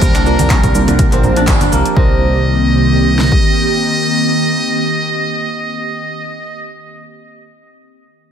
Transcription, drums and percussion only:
0.01 kick, closed hi-hat, high conga, low conga, cabasa
0.15 finger snap, clap, closed hi-hat, muted conga, cabasa
0.26 cabasa
0.39 closed hi-hat, muted conga, high conga, cabasa
0.50 finger snap, kick, clap, closed hi-hat, mid tom, cabasa
0.63 kick, closed hi-hat, muted conga, low conga, cabasa
0.75 cabasa
0.88 closed hi-hat, muted conga, high conga, cabasa
0.99 kick, closed hi-hat, cabasa
1.12 clap, closed hi-hat, cabasa
1.23 muted conga, low conga, cabasa
1.36 closed hi-hat, mid tom, cabasa
1.47 finger snap, kick, clap, closed hi-hat, muted conga, high conga, cabasa
1.61 closed hi-hat, high conga, cabasa
1.72 muted conga, cabasa
1.86 closed hi-hat, cabasa
1.97 kick
3.19 snare
3.32 kick

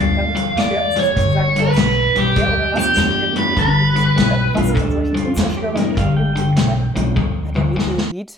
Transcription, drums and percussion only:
0.36 closed hi-hat
0.57 snare, closed hi-hat
0.96 snare, closed hi-hat
1.17 kick, closed hi-hat
1.56 closed hi-hat
1.76 snare, closed hi-hat
2.15 closed hi-hat
2.36 kick, closed hi-hat
2.75 closed hi-hat
2.96 snare, closed hi-hat
3.36 closed hi-hat
3.57 kick, closed hi-hat
3.96 closed hi-hat
4.17 snare, closed hi-hat
4.57 closed hi-hat
4.77 kick, closed hi-hat
5.17 closed hi-hat
5.37 snare, closed hi-hat
5.77 snare, closed hi-hat
5.97 kick, closed hi-hat
6.37 closed hi-hat
6.56 snare, closed hi-hat
6.96 closed hi-hat
7.16 kick, high tom
7.57 mid tom
7.79 snare
7.98 snare

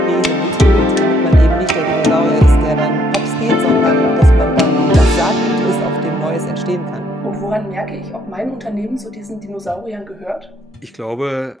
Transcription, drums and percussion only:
0.24 finger snap, closed hi-hat
0.60 kick, closed hi-hat
0.97 closed hi-hat
1.33 kick
1.69 finger snap, closed hi-hat
2.05 closed hi-hat
2.41 kick
3.14 finger snap
4.22 kick
4.59 finger snap
4.94 kick, crash

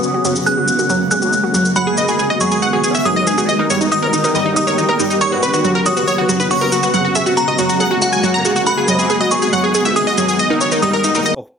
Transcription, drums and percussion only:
0.03 shaker
0.25 shaker
0.36 shaker
0.47 shaker
0.68 shaker
0.79 shaker
0.90 shaker
1.11 shaker
1.22 shaker
1.33 shaker
1.54 shaker
1.65 shaker
1.76 shaker
1.98 shaker
2.08 shaker
2.19 shaker
2.41 shaker
2.51 shaker
2.62 shaker
2.84 shaker
2.95 shaker
3.05 shaker
3.27 shaker
3.38 shaker
3.49 shaker
3.70 shaker
3.81 shaker
3.92 shaker
4.13 shaker
4.24 shaker
4.35 shaker
4.57 shaker
4.67 shaker
4.78 shaker
5.00 shaker
5.11 shaker
5.21 shaker
5.43 shaker
5.54 shaker
5.65 shaker
5.86 shaker
5.97 shaker
6.08 shaker
6.29 shaker
6.40 shaker
6.51 shaker
6.72 shaker
6.83 shaker
6.94 shaker
7.15 shaker
7.26 shaker
7.37 shaker
7.59 shaker
7.69 shaker
7.80 shaker
8.02 shaker
8.13 shaker
8.24 shaker
8.45 shaker
8.56 shaker
8.67 shaker
8.88 shaker
8.99 shaker
9.10 shaker
9.31 shaker
9.42 shaker
9.53 shaker
9.75 shaker
9.85 shaker
9.96 shaker
10.18 shaker
10.29 shaker
10.39 shaker
10.61 shaker
10.72 shaker
10.82 shaker
11.04 shaker
11.15 shaker
11.26 shaker

